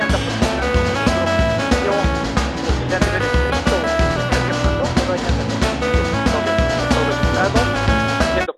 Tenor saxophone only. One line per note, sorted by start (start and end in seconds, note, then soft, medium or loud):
0.44 0.61 A3 medium
0.62 0.96 B3 loud
0.95 1.09 C#4 loud
1.07 1.25 E4 loud
1.26 1.56 E4 loud
1.59 1.71 C#4 medium
1.71 1.92 B3 loud
1.91 2.23 C#4 loud
3.01 3.19 G#3 medium
3.20 3.50 B3 loud
3.52 3.58 C#4 loud
3.65 3.83 D4 loud
3.83 4.17 E4 loud
4.16 4.31 D4 loud
4.30 4.50 B3 loud
4.48 4.82 D4 medium
5.63 5.72 A3 medium
5.82 6.15 B3 loud
6.13 6.28 C#4 medium
6.27 6.46 E4 loud
6.46 6.80 E4 loud
6.79 6.94 D4 medium
6.92 7.12 C#4 loud
7.10 7.42 D4 loud
7.56 7.76 D4 loud
7.74 7.88 C#4 loud
7.88 8.22 C#4 loud
8.20 8.39 E4 loud
8.40 8.47 F#4 loud